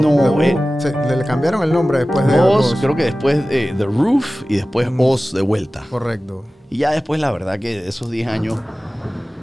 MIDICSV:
0, 0, Header, 1, 2, 480
1, 0, Start_track
1, 0, Key_signature, -3, "minor"
1, 0, Tempo, 383877
1, 927, Time_signature, 4, 2, 24, 8
1, 10258, End_track
2, 0, Start_track
2, 0, Title_t, "Grand piano"
2, 0, Program_c, 0, 0
2, 209, Note_on_c, 0, 55, 73
2, 215, Note_on_c, 0, 67, 76
2, 219, Note_on_c, 0, 70, 76
2, 405, Note_off_c, 0, 55, 0
2, 409, Note_off_c, 0, 67, 0
2, 411, Note_off_c, 0, 70, 0
2, 455, Note_on_c, 0, 55, 76
2, 457, Note_on_c, 0, 67, 74
2, 463, Note_on_c, 0, 70, 72
2, 649, Note_off_c, 0, 55, 0
2, 650, Note_off_c, 0, 67, 0
2, 653, Note_off_c, 0, 70, 0
2, 690, Note_on_c, 0, 50, 89
2, 696, Note_on_c, 0, 62, 89
2, 697, Note_on_c, 0, 74, 91
2, 1082, Note_off_c, 0, 50, 0
2, 1086, Note_off_c, 0, 62, 0
2, 1086, Note_off_c, 0, 74, 0
2, 1171, Note_on_c, 0, 50, 90
2, 1175, Note_on_c, 0, 62, 89
2, 1178, Note_on_c, 0, 74, 92
2, 1563, Note_off_c, 0, 50, 0
2, 1565, Note_off_c, 0, 62, 0
2, 1567, Note_off_c, 0, 74, 0
2, 1648, Note_on_c, 0, 53, 75
2, 1651, Note_on_c, 0, 65, 78
2, 1654, Note_on_c, 0, 68, 73
2, 2041, Note_off_c, 0, 53, 0
2, 2043, Note_off_c, 0, 65, 0
2, 2045, Note_off_c, 0, 68, 0
2, 2126, Note_on_c, 0, 53, 78
2, 2131, Note_on_c, 0, 65, 74
2, 2134, Note_on_c, 0, 68, 78
2, 2520, Note_off_c, 0, 53, 0
2, 2523, Note_off_c, 0, 65, 0
2, 2524, Note_off_c, 0, 68, 0
2, 2607, Note_on_c, 0, 55, 72
2, 2612, Note_on_c, 0, 67, 76
2, 2615, Note_on_c, 0, 70, 77
2, 2804, Note_off_c, 0, 55, 0
2, 2806, Note_off_c, 0, 67, 0
2, 2808, Note_off_c, 0, 70, 0
2, 2840, Note_on_c, 0, 48, 89
2, 2845, Note_on_c, 0, 55, 84
2, 2848, Note_on_c, 0, 58, 86
2, 2851, Note_on_c, 0, 60, 81
2, 2852, Note_on_c, 0, 63, 79
2, 2854, Note_on_c, 0, 67, 101
2, 8510, Note_off_c, 0, 48, 0
2, 8512, Note_off_c, 0, 55, 0
2, 8514, Note_off_c, 0, 58, 0
2, 8515, Note_off_c, 0, 60, 0
2, 8516, Note_off_c, 0, 63, 0
2, 8517, Note_off_c, 0, 67, 0
2, 10258, End_track
0, 0, End_of_file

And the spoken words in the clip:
No, eh. se- le, cambiaron el nombre después de Buzz, Boss. creo que después eh, The Roof y después Mm. Oz de vuelta. Correcto. Y ya después, la verdad que esos 10 años,